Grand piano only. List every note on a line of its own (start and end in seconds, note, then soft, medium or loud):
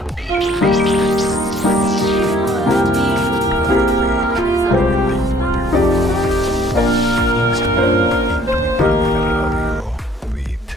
0.61 2.62 D#2 soft
0.61 2.62 D#3 soft
0.61 1.31 G3 medium
0.61 1.31 A#3 medium
0.61 1.31 D#4 medium
0.61 1.32 G4 medium
0.61 1.32 A#4 medium
1.64 2.33 G3 medium
1.64 2.34 A#3 soft
1.64 2.34 D#4 soft
1.64 2.34 G4 soft
1.64 2.35 A#4 medium
2.66 4.67 C2 soft
2.66 4.67 C3 medium
2.66 3.36 A#3 medium
2.66 3.36 C4 soft
2.66 3.36 E4 medium
2.66 3.36 G4 medium
2.66 3.37 A#4 medium
3.69 4.38 A#3 medium
3.69 4.38 C4 medium
3.69 4.38 E4 medium
3.69 4.39 G4 medium
3.69 3.76 G#4 medium
3.76 4.42 A#4 medium
4.70 5.68 C2 soft
4.70 5.69 C3 soft
4.70 5.40 G#3 medium
4.70 5.40 C4 medium
4.70 5.40 F4 medium
4.70 4.77 B4 soft
4.78 5.44 C5 medium
5.73 6.71 F1 soft
5.73 6.71 F2 soft
5.73 6.42 D#4 soft
5.73 6.42 F4 soft
5.73 6.43 G4 soft
5.73 5.80 G#4 soft
5.73 6.43 D5 medium
5.81 6.46 A4 soft
6.75 8.76 A#1 soft
6.75 8.76 A#2 soft
6.75 7.45 A#3 medium
6.75 7.45 D4 soft
6.75 7.45 F4 soft
6.75 7.45 A#4 medium
6.75 7.46 D5 medium
7.77 8.47 A#3 medium
7.77 7.83 C#4 soft
7.77 8.47 F4 medium
7.77 8.47 A#4 medium
7.77 8.48 C5 medium
7.83 8.50 D4 soft
8.79 9.78 D#2 soft
8.79 9.78 D#3 soft
8.79 9.49 A#3 medium
8.79 9.49 D#4 soft
8.79 9.49 G4 soft
8.79 9.50 A#4 medium
8.79 9.50 D#5 medium